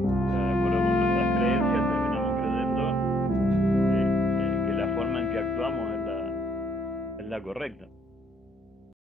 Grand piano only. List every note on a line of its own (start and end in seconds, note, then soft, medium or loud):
0.03 3.25 C2 soft
0.29 0.69 C3 soft
0.54 0.95 F3 soft
0.81 1.22 A3 soft
1.07 1.49 C4 soft
1.34 1.76 A3 soft
1.60 2.03 C4 soft
1.86 2.31 A3 soft
2.15 2.60 C4 soft
2.44 2.90 A3 soft
2.72 3.18 C3 soft
3.02 3.30 F3 soft
3.29 7.31 C2 soft
3.40 7.42 G2 soft
3.51 7.53 E3 soft
3.61 7.63 G3 soft
3.72 7.74 C4 soft
3.83 7.85 E4 soft